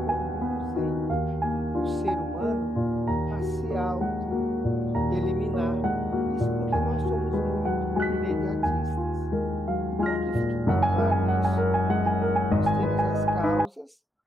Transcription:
Already playing: D#2 B3 F#4 F#5 G#5
0.09 G#5
0.41 B3 B4
0.76 D#3 F#4
1.09 D#2 F5
1.42 A#3 G#5
1.75 D4 F4
2.08 G#5
2.40 A#3 A#4
2.76 A#2 F4
3.07 D#2 A#5
3.40 F#4
3.70 A#3 C#5
4.00 G#3 F#5
4.31 A#3 F#4
4.65 A#2
4.95 D#2 A#5
5.23 F#4
5.54 A#3 C#5
5.84 G#3 F#5
6.12 A#3 F#4
6.40 A#2
6.72 D#2 G#5
7.05 F#4
7.33 G#3 B4
7.65 F#3 F#5
7.96 G#3 F#4 G#5 F#6
8.02 B6
8.29 D#3
8.63 D#2 G#5
8.97 F4
9.32 G#3 A#4
9.67 F#3 F5
9.99 G#3 F4 G#5 F6
10.06 A#6
10.34 A#2
10.67 F#1 F#2 F#5
10.82 G#5
10.98 G#3 A#4
11.11 G#5
11.28 F#5
11.44 G#5
11.57 A#4
11.74 G#5
11.90 G#3 F#5
12.06 G#5
12.22 A#4
12.36 G#5
12.51 G#1 G#2 D#5
12.66 G#5
12.82 G#3 B4
12.99 G#5
13.14 D#5
13.28 G#5
13.43 D#4 B4
13.59 G#5

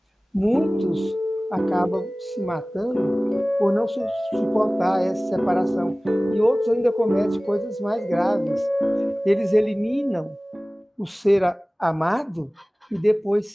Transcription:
0.53 G3 D4 E4 F#4 A4
1.56 G3 D4 E4 F#4 B4
1.94 B4
2.95 A3 C#4 F#4 G4 B4
3.32 C#5
4.00 E5
4.32 A3 C#4 F#4 G4 B4
5.36 A3 B3 F#4 G4 B4
5.43 C#4
6.05 G3 D4 F#4 A4 B4
7.08 G3 D4 F#4 A4
7.40 C#5
7.45 B4
7.90 B4
7.98 C5
8.11 A#3 D4 E4 C5
8.47 C#5
8.81 A3 C#4 E4 B4
10.53 A3 C#4 E4 C#5
11.22 A3 C#4 E4 F#4

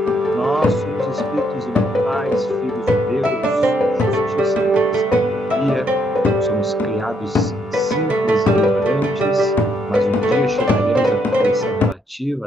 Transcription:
Already playing: G2 D3
0.06 G4, frame drum
0.25 A4, frame drum
0.44 A4, frame drum
0.62 B4, frame drum
0.83 frame drum
1.00 C5, frame drum
1.18 D5, frame drum
1.37 C5, frame drum
1.57 frame drum
1.75 D5, frame drum
1.95 B4
2.12 A4
2.26 C5
2.32 B4, frame drum
2.49 G4, frame drum
2.69 A4, frame drum
2.87 G2 D3 B3 B4, frame drum
3.07 frame drum
3.23 E4 E5, frame drum
3.43 D4 D5, frame drum
3.63 C4 C5, frame drum
3.81 B4, frame drum
4.00 A3 A4, frame drum
4.07 G4
4.13 A3 A4
4.19 frame drum
4.38 G3 G4, frame drum
4.56 G3 G4, frame drum
4.74 A3 A4, frame drum
4.92 A3 A4, frame drum
5.12 B3 B4, frame drum
5.31 frame drum
5.50 E4 E5, frame drum
5.68 D5, frame drum
5.87 C4 C5, frame drum
6.06 frame drum
6.15 B4
6.25 G3 G4, frame drum
6.43 frame drum
6.61 frame drum
6.80 frame drum
7.35 G2 D3, frame drum
7.54 frame drum
7.73 B3 B4, frame drum
7.91 B3, frame drum
8.09 A3 A4, frame drum
8.28 A3 A4
8.46 G3 G4 A4, frame drum
8.55 G3 G4
8.63 B4, frame drum
8.82 A3 A4, frame drum
9.02 A3, frame drum
9.20 G3 G4, frame drum
9.38 G3 G4
9.57 frame drum
9.77 frame drum
9.94 B3 B4, frame drum
10.14 frame drum
10.22 A3 A4
10.31 B3 B4, frame drum
10.58 C4 C5
10.67 D4 D5, frame drum
10.95 C4 C5
11.05 B3 B4
11.25 frame drum
11.32 C4 C5
11.40 B4, frame drum
11.45 B3
11.61 A3 A4
11.81 G2 D3, frame drum

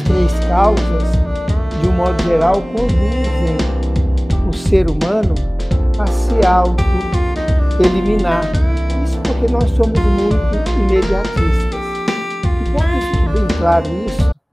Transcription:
0.05 A#1 F3 A#3 C4 D4 A4, kick, closed hi-hat, crash
0.10 D4
0.29 closed hi-hat
0.33 D#4
0.42 F3 A#3 C4 D4 A#4, closed hi-hat
0.56 F4
0.64 F3 A#3 C4 D4 A4, closed hi-hat
0.77 D4, snare, closed hi-hat
1.00 D#4, closed hi-hat
1.13 kick, closed hi-hat
1.26 D4
1.35 closed hi-hat
1.48 A3, kick, closed hi-hat
1.71 C2, snare, closed hi-hat
1.84 C2, kick, closed hi-hat
2.06 closed hi-hat
2.18 G1 F3 A3 B3 D4 G4, snare, closed hi-hat
2.41 closed hi-hat
2.54 F1 C4, closed hi-hat
2.77 F1, snare, closed hi-hat
2.89 C2 E3 A#3 C4 D4 A4, kick, closed hi-hat
3.12 closed hi-hat
3.24 E3 A#3 C4 D4 A4, closed hi-hat
3.47 E3 A#3 C4 D4 A4, closed hi-hat
3.59 C2 E3 A#3 C4 D4 F4, snare, closed hi-hat
3.68 G4
3.83 closed hi-hat
3.96 kick, closed hi-hat
4.17 closed hi-hat
4.30 F1 F3 A3 C4 D#4 G4, kick, closed hi-hat
4.53 F1, snare, closed hi-hat
4.66 F1, kick, closed hi-hat
4.88 closed hi-hat
5.01 D5 F5, snare, closed hi-hat
5.23 G1, kick, closed hi-hat
5.36 F1 D5, closed hi-hat
5.59 A4 C5, snare, closed hi-hat
5.70 A#1 F3 A#3 C4 D4 A4, kick, closed hi-hat
5.94 closed hi-hat
6.06 F3 A#3 C4 D4 G4, closed hi-hat
6.28 F3 A#3 C4 C#4 A4, closed hi-hat
6.36 D4
6.42 snare, closed hi-hat
6.65 closed hi-hat
6.78 G4, kick, closed hi-hat
7.01 closed hi-hat
7.13 F4, kick, closed hi-hat
7.36 C2 D#4, snare, closed hi-hat
7.48 C2, kick, closed hi-hat
7.60 D4
7.71 closed hi-hat
7.83 G1 F3 A3 B3 D4 F4 G4, snare, closed hi-hat
8.06 F1, closed hi-hat
8.19 G1, closed hi-hat
8.31 D#4
8.42 snare, closed hi-hat
8.54 C2 E3 A#3 C4 D4 E4 A4, kick, closed hi-hat
8.77 closed hi-hat
8.89 E3 A#3 C4 D4 E4, closed hi-hat
9.12 E3 A#3 C4 D4 A4, closed hi-hat
9.25 C2 E3 A#3 C4 D4 F#4, snare, closed hi-hat
9.34 G4
9.48 closed hi-hat
9.61 kick, closed hi-hat
9.83 closed hi-hat
9.95 A#1 F3 A3 A#3 D4 F4 A4, kick, closed hi-hat
10.18 A1, snare, closed hi-hat
10.31 A1 D4, kick, closed hi-hat
10.53 D#4, closed hi-hat
10.66 A#1 F4, snare, closed hi-hat
10.89 closed hi-hat
10.96 A4
11.02 F1 A#4, snare, closed hi-hat
11.25 snare, closed hi-hat
11.36 A#1 F3 A#3 C4 D4 G#4 A4, kick, closed hi-hat
11.45 A4
11.60 closed hi-hat
11.72 G4, closed hi-hat
11.95 closed hi-hat
12.08 G4, snare, closed hi-hat
12.30 closed hi-hat
12.43 A1 F4, kick, closed hi-hat
12.66 A1, closed hi-hat
12.78 F4, kick, closed hi-hat
13.01 snare, closed hi-hat
13.13 A#1 F3 A#3 C4 D4 A4, kick, closed hi-hat
13.27 D4
13.36 closed hi-hat
13.48 D#2 F#3 A#3 D4 D#4 A#4, snare, closed hi-hat
13.55 G3
13.72 C4, closed hi-hat
13.85 closed hi-hat
14.07 G1, snare, closed hi-hat
14.19 C2 E3 A#3 C4 D4 A4, kick, closed hi-hat

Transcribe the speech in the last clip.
três causas, de um modo geral, conduzem o ser humano a se auto-eliminar. Isso porque nós somos muito imediatistas. E para que fique bem claro isso,